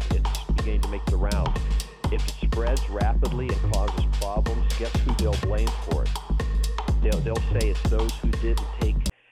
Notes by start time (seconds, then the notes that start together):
Already playing: G#1
0.01 snare
0.11 kick, closed hi-hat
0.25 snare, percussion blips
0.35 closed hi-hat
0.49 G#1
0.58 kick, cross-stick, snare, closed hi-hat
0.73 G#1
0.83 closed hi-hat, percussion blips
1.07 kick, closed hi-hat
1.22 F#1
1.32 B1, closed hi-hat, mid tom
1.46 D#1, percussion blips
1.56 kick, cross-stick, snare, closed hi-hat
1.70 G#1, snare
1.80 closed hi-hat
2.04 G#1, kick, closed hi-hat, percussion blips
2.19 snare
2.28 closed hi-hat
2.42 G#1
2.52 kick, cross-stick, snare, closed hi-hat
2.66 G#1, closed hi-hat, percussion blips
2.77 closed hi-hat
3.00 kick, closed hi-hat
3.15 G#1
3.25 closed hi-hat, mid tom, percussion blips
3.40 D#2
3.49 kick, cross-stick, snare, closed hi-hat
3.64 G#2
3.74 G#1, closed hi-hat
3.87 snare, percussion blips
3.97 kick, closed hi-hat
4.13 snare
4.21 closed hi-hat
4.36 G#1
4.46 kick, cross-stick, snare, closed hi-hat, percussion blips
4.60 G#1
4.70 snare, closed hi-hat
4.84 snare
4.94 kick, snare, closed hi-hat
5.09 F#1, closed hi-hat, percussion blips
5.19 C#2, closed hi-hat, mid tom
5.33 snare, closed hi-hat
5.43 G#2, kick, cross-stick
5.57 G#1, closed hi-hat
5.67 snare, closed hi-hat, percussion blips
5.82 closed hi-hat
5.91 G#1, kick, closed hi-hat
6.05 snare
6.16 closed hi-hat, percussion blips
6.30 G#1
6.39 kick, cross-stick, snare, closed hi-hat
6.54 G#1, closed hi-hat
6.63 closed hi-hat
6.78 percussion blips
6.88 kick, closed hi-hat
7.02 G#1
7.12 closed hi-hat, mid tom
7.27 D#2
7.35 kick, cross-stick, snare, closed hi-hat, percussion blips
7.51 G#2
7.61 G#1, closed hi-hat
7.75 snare
7.85 kick, closed hi-hat
7.99 snare, percussion blips
8.09 closed hi-hat
8.23 G#1
8.33 kick, cross-stick, snare, closed hi-hat
8.48 G#1
8.57 closed hi-hat, percussion blips
8.81 kick, closed hi-hat
8.96 F#1
9.06 B1, closed hi-hat, mid tom